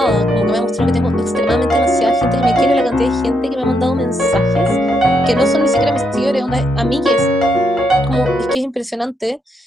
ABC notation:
X:1
M:4/4
L:1/8
Q:"Swing" 1/4=168
K:A#phr
V:1 name="Grand piano"
[Ad] [A=d]4 z2 [Ac] | [Ad] [ce]2 [ce]2 [df] [ce] [Bd] | [_G=c]4 z3 [A^c]- | [Ac] [ce] [ce] [ce] [cf] [Bd] [Ac] [Ac] |
[Be] [Bd]4 z2 [Ac]- | [Ac] [ce]2 [ce] [cf] [Bd] [FB] [Ac] |]
V:2 name="Grand piano"
[A,,,=D,]2 [G,A,=DF] z [E,,,E,,]2 [G,A,DF] z | [D,,D,]2 [F,CDE] z [A,,,A,,]2 [F,CDE] z | [=C,,=C,]2 [_B,=C_E] z [=F,,=A,]2 [=F,A,E] z | A,,,2 [G,A,C] z [E,,,E,,]2 [G,A,C] z |
G,,2 [G,B,F] z C,,2 [B,CDE] z | F,,2 [F,A,E] z C,,2 [F,A,E] z |]